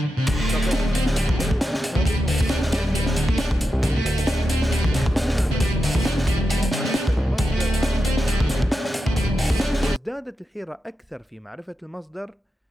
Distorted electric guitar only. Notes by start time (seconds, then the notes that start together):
0.17 C3
0.27 D3
0.39 A3
0.94 C4
1.16 G3
1.29 D3
1.39 C3
1.95 A3
2.05 G3
2.27 D3
2.40 A3
2.49 D4
2.72 G3
2.94 G3
3.16 D3
3.29 A3
3.38 D4
3.83 D3
3.95 A3
4.49 C4
4.71 G3
4.84 D3
4.94 C3
5.51 A3
5.61 G3
5.83 D3
5.96 A3
6.06 D4
6.27 G3
6.50 G3
6.72 D3
6.84 A3
6.94 D4
7.39 D3
7.51 A3
8.05 C4
8.27 G3
8.40 D3
8.50 C3
9.06 A3
9.16 G3
9.38 D3
9.51 A3
9.61 D4
9.83 G3